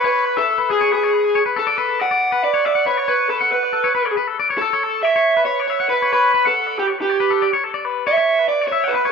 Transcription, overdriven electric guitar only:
\new Staff \with { instrumentName = "Overdriven electric guitar" } { \time 7/8 \key b \dorian \tempo 4 = 138 b'8. a'8. gis'8 gis'4 r8 | a'4 fis''4 d''8 d''8 cis''8 | b'8 a'8 b'4. r4 | a'4 e''4 cis''8 cis''8 b'8 |
b'8. a'8. g'8 g'4 r8 | r4 e''4 d''8 cis''8 b'8 | }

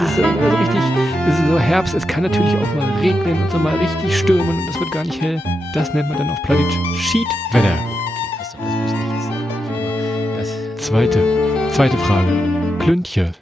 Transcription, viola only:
\new Staff \with { instrumentName = "Viola" } { \time 3/4 \key f \major \tempo 4 = 169 r8 e'8 d'16 e'8 f'16 e'8 g'8 | f'2 r4 | \key f \minor aes'4 bes'8 aes'8. g'8 f'16 | g'8 f'8 e'4 g'8 g'8 |
r4 c'4 c'4 | r4 c'4 c'4 | \key d \minor d'8 r2 r8 | d'8 r2 r8 |
cis'2 d'4 | cis'2~ cis'8 r8 | d8 f8 a8 d'8 a8 f8 | d8 f8 a8 d'8 a8 f8 | }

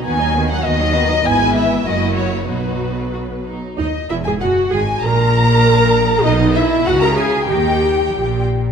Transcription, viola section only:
\new Staff \with { instrumentName = "Viola section" } { \time 2/4 \key b \major \tempo 4 = 97 <dis b>16 <fis dis'>16 <dis b>16 <fis dis'>16 <dis b>16 <fis dis'>16 <dis b>16 <fis dis'>16 | <e b>4 <fis ais>4 | <fis b>4.~ <fis b>16 r16 | \key gis \minor dis'8 e'16 gis'16 fis'8 gis'8 |
ais'2 | dis'8 e'8 fis'16 ais'16 gis'8 | g'4. r8 | }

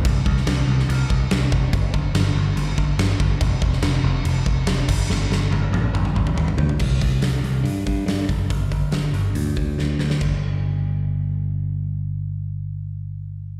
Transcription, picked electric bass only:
\new Staff \with { instrumentName = "Picked electric bass" } { \clef bass \time 4/4 \key c \minor \tempo 4 = 142 c,8 c,8 c,8 c,8 c,8 c,8 c,8 f,,8 | g,,8 g,,8 g,,8 g,,8 g,,8 g,,8 g,,8 g,,8 | f,,8 f,,8 f,,8 f,,8 f,,8 f,,8 f,,8 g,,8 | g,,8 g,,8 g,,8 bes,,8 aes,,8 aes,,8 aes,,8 d,8 |
c,8 c,8 c,8 c,8 g,8 g,8 g,8 fis,,8 | g,,8 g,,8 g,,8 g,,8 d,8 d,8 d,8 d,8 | g,,1~ | g,,1 | }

